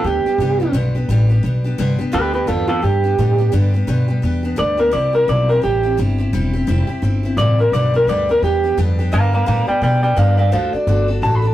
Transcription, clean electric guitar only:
0.05 0.72 G4 medium
2.13 2.33 G4 medium
2.13 2.33 B4 loud
2.34 2.47 G4 medium
2.34 2.48 B4 medium
2.47 2.67 F4 medium
2.47 2.68 A4 medium
2.68 2.82 F4 medium
2.68 2.83 A4 loud
2.83 3.51 G4 loud
4.59 4.79 D5 loud
4.79 4.93 A#4 medium
4.93 5.13 D5 medium
5.15 5.28 A#4 medium
5.29 5.49 D5 loud
5.50 5.63 A#4 medium
5.64 5.97 G4 loud
7.38 7.59 D5 loud
7.60 7.73 A#4 medium
7.73 7.94 D5 loud
7.96 8.09 A#4 loud
8.09 8.29 D5 loud
8.31 8.43 A#4 loud
8.44 8.77 G4 loud
9.13 9.33 F5 medium
9.13 9.34 A#5 medium
9.34 9.46 F5 medium
9.34 9.47 A#5 loud
9.47 9.67 F5 medium
9.47 9.68 A#5 loud
9.68 9.82 D5 medium
9.68 9.82 G5 medium
9.83 10.02 D5 medium
9.83 10.02 G5 loud
10.03 10.16 D5 medium
10.03 10.17 G5 medium
10.17 10.37 D5 medium
10.17 10.38 F5 medium
10.38 10.52 D5 medium
10.38 10.52 F5 medium
10.53 10.72 C5 medium
10.53 10.73 F5 loud
10.73 11.08 D5 medium
11.23 11.35 A5 loud
11.35 11.47 B5 medium
11.47 11.53 A5 medium

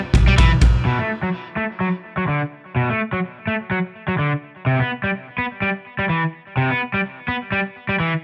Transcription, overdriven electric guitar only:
0.27 0.33 G3 medium
0.38 0.50 E3 medium
0.85 0.97 B2 medium
0.99 1.09 A3 medium
1.23 1.28 F#3 medium
1.57 1.64 A3 medium
1.80 1.87 F#3 medium
2.17 2.23 F#3 medium
2.28 2.41 D3 medium
2.76 2.88 B2 medium
2.89 3.00 A3 medium
3.13 3.18 F#3 medium
3.47 3.54 A3 medium
3.71 3.78 F#3 medium
4.08 4.14 F#3 medium
4.19 4.31 D3 medium
4.66 4.78 C3 medium
4.80 4.90 B3 medium
5.04 5.09 G3 medium
5.38 5.45 B3 medium
5.62 5.68 G3 medium
5.99 6.04 G3 medium
6.09 6.22 E3 medium
6.57 6.69 C3 medium
6.70 6.80 B3 medium
6.94 6.99 G3 medium
7.28 7.35 B3 medium
7.52 7.59 G3 medium
7.89 7.94 G3 medium
8.00 8.12 E3 medium

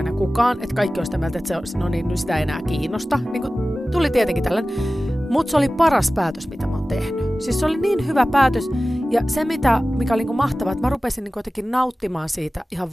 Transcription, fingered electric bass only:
0.11 0.20 G1 medium
0.23 0.36 C2 loud
0.53 muted fingered electric bass stroke soft
0.72 0.81 C3 loud
1.02 muted fingered electric bass stroke soft
1.14 1.28 C2 loud
1.63 muted fingered electric bass stroke soft
1.75 1.97 G1 loud
2.05 2.18 A1 medium
2.35 2.49 F#1 medium
2.66 2.79 B1 loud
2.96 muted fingered electric bass stroke medium
3.14 3.23 B2 medium
3.44 muted fingered electric bass stroke medium
3.57 3.70 B1 medium
3.87 4.09 D2 loud
4.35 4.44 B1 medium
4.78 4.91 C2 loud
4.96 5.05 G1 medium
5.08 5.21 C2 loud
5.38 muted fingered electric bass stroke soft
5.56 5.65 C3 loud
5.87 muted fingered electric bass stroke medium
5.99 6.12 C2 loud
6.48 muted fingered electric bass stroke soft
6.59 6.82 G1 medium
6.90 7.03 A1 medium
7.20 7.33 F#1 medium
7.50 7.64 B1 loud
7.81 muted fingered electric bass stroke soft
7.99 8.08 B2 medium
8.29 muted fingered electric bass stroke soft
8.41 8.55 B1 loud
8.72 8.94 D2 loud
9.20 9.29 B1 medium
9.63 9.76 C2 loud
9.81 9.90 G1 medium
9.93 10.06 C2 loud
10.23 muted fingered electric bass stroke medium
10.41 10.50 C3 loud
10.72 muted fingered electric bass stroke soft
10.84 10.95 C2 loud

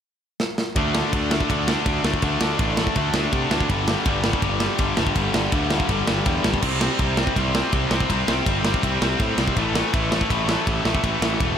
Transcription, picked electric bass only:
0.76 1.01 D2 medium
1.13 1.38 D2 medium
1.50 1.75 D2 medium
1.86 1.98 D2 medium
2.04 2.17 D2 medium
2.22 2.35 D2 loud
2.41 2.53 D2 medium
2.59 2.84 A1 medium
2.96 3.08 D2 medium
3.14 3.27 D2 medium
3.32 3.45 C3 medium
3.52 3.64 D2 medium
3.69 3.94 G1 medium
4.06 4.31 G1 medium
4.42 4.67 G1 medium
4.79 4.92 G1 medium
4.98 5.10 G1 medium
5.16 5.28 G1 medium
5.34 5.47 G1 medium
5.52 5.77 D2 medium
5.89 6.01 G1 medium
6.08 6.21 G1 medium
6.26 6.39 E2 medium
6.45 6.57 G1 medium
6.63 6.88 C2 loud
6.99 7.24 C2 loud
7.36 7.61 C2 medium
7.73 7.85 C2 medium
7.91 8.04 C2 medium
8.10 8.22 C2 loud
8.28 8.41 C2 medium
8.46 8.71 G1 medium
8.83 8.96 C2 medium
9.02 9.14 C2 medium
9.20 9.32 A2 loud
9.38 9.51 C2 medium
9.56 9.81 A1 loud
9.94 10.19 A1 medium
10.30 10.55 A1 medium
10.67 10.80 A1 medium
10.85 10.97 A1 medium
11.03 11.16 A1 loud
11.22 11.34 A1 medium
11.40 11.57 E1 medium

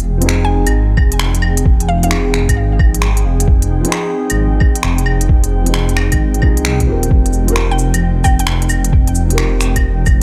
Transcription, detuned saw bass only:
0.00 0.65 F1 medium
0.67 0.97 G#1 medium
0.98 1.19 F1 medium
1.21 2.47 F1 medium
2.49 2.79 G#1 medium
2.80 3.24 G#1 loud
3.26 3.84 F1 medium
4.31 4.60 G#1 medium
4.84 6.11 F1 loud
6.13 6.42 G#1 medium
6.43 6.90 C2 medium
6.88 7.10 D#1 medium
7.11 7.92 F1 loud
7.95 8.24 F1 medium
8.25 8.46 F1 medium
8.48 9.75 F1 medium
9.76 10.06 F1 medium
10.07 10.22 F1 loud

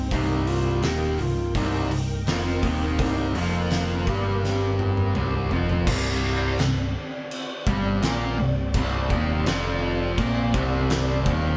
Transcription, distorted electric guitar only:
0.11 0.82 C2 medium
0.11 0.82 C3 loud
0.83 1.18 D#2 medium
0.83 1.18 D#3 loud
1.19 1.48 C2 medium
1.55 1.90 C2 medium
1.55 1.90 C3 loud
1.92 2.20 C2 medium
2.27 2.62 F2 medium
2.27 2.62 F3 loud
2.63 2.98 D#2 medium
2.63 2.99 D#3 medium
2.99 3.34 C2 medium
2.99 3.35 C3 loud
3.34 4.06 F2 medium
3.34 4.06 F3 loud
4.07 5.14 G2 loud
4.07 5.14 G3 loud
5.15 5.50 C2 loud
5.15 5.50 C3 loud
5.51 5.86 F2 medium
5.51 5.86 F3 loud
5.87 6.58 C2 medium
5.87 6.58 C3 loud
6.60 6.88 C2 medium
7.67 8.01 G2 loud
7.67 8.02 G3 loud
8.03 8.37 A#2 medium
8.03 8.38 A#3 loud
8.39 8.68 C2 medium
8.75 9.10 C2 medium
8.75 9.10 C3 loud
9.11 9.46 D#2 loud
9.11 9.46 D#3 loud
9.46 10.17 F2 loud
9.46 10.18 F3 loud
10.19 10.53 A#2 medium
10.19 10.54 A#3 loud
10.54 11.25 C2 loud
10.54 11.25 C3 loud
11.26 11.57 D#2 medium
11.26 11.57 D#3 loud

